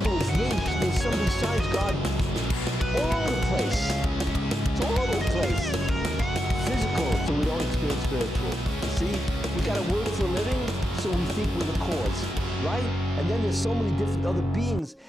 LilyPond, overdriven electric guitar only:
\new Staff \with { instrumentName = "Overdriven electric guitar" } { \clef bass \time 4/4 \key b \lydian \tempo 4 = 195 <fis, cis fis>2.~ <fis, cis fis>8 <fis, cis fis>8 | <fis, cis fis>2.~ <fis, cis fis>8 <fis, cis fis>8 | <b, fis b>2.~ <b, fis b>8 <b, fis b>8 | <cis gis cis'>2.~ <cis gis cis'>8 <cis gis cis'>8 |
<fis, cis fis>2.~ <fis, cis fis>8 <fis, cis fis>8 | <fis, cis fis>2.~ <fis, cis fis>8 <fis, cis fis>8 | <b, fis b>4. <b, fis b>4. <b, fis b>4 | <cis gis cis'>4. <cis gis cis'>4. <cis gis cis'>4 |
<fis, cis fis>4. <fis, cis fis>4. <fis, cis fis>4 | <fis, cis fis>4. <fis, cis fis>4. <fis, cis fis>4 | <fis, cis fis>1~ | <fis, cis fis>1 | }